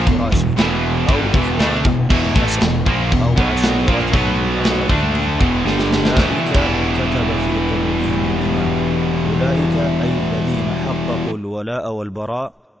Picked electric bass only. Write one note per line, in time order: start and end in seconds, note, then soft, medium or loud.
0.07 0.30 E1 medium
0.33 0.56 E1 medium
0.57 1.04 E1 loud
1.08 1.32 G1 medium
1.34 1.57 E1 loud
1.59 1.83 D2 medium
1.85 2.08 E1 medium
2.10 2.34 E1 medium
2.36 2.59 A1 medium
2.61 2.84 E1 medium
2.87 3.10 A#1 loud
3.12 3.35 E1 medium
3.38 3.85 B1 loud
3.88 4.11 A#1 medium
4.14 4.85 B1 medium
4.90 5.37 D2 medium
5.41 5.64 E1 loud
5.65 6.12 G1 loud
6.17 6.31 E1 medium
6.55 11.23 E1 medium